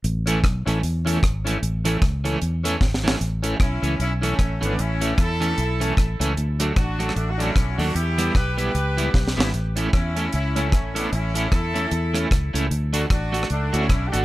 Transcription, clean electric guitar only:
X:1
M:4/4
L:1/8
Q:"Swing" 1/4=152
K:Amix
V:1 name="Clean electric guitar"
z [E,A,C] z [E,A,C] z [E,A,C] z [E,A,C] | z [E,A,C] z [E,A,C] z [E,A,C] z [E,A,C] | z [E,A,C] z [E,A,C] z [E,A,C] z [E,A,C] | z [E,A,C] z [E,A,C] z [E,A,C] z [E,A,C] |
z [F,A,D] z [F,A,D] z [F,A,D] z [F,A,D] | z [G,B,E] z [G,B,E] z [G,B,E] z [G,B,E] | z [A,CE] z [A,CE] z [A,CE] z [A,CE] | z [A,CE] z [A,CE] z [A,CE] z [A,CE] |
z [A,DF] z [A,DF] z [A,DF] z [A,DF] |]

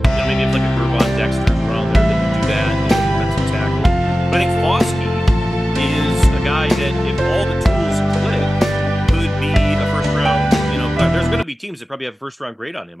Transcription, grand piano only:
X:1
M:4/4
L:1/16
Q:1/4=63
K:C
V:1 name="Grand piano"
e4 d4 e4 g4 | f2 f6 z6 c2 | e4 d4 e3 g3 e2 |]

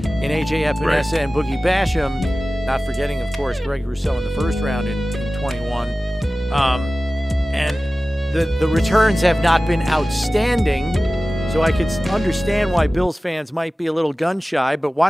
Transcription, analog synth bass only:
X:1
M:6/8
L:1/8
Q:3/8=55
K:F#dor
V:1 name="Analog synth bass" clef=bass
A,,,4- A,,, E,,, | F,,,6 | G,,,4- G,,, B,,, | C,,6 |
A,,,4- A,,, E,,, | F,,,4- F,,, F,,, |]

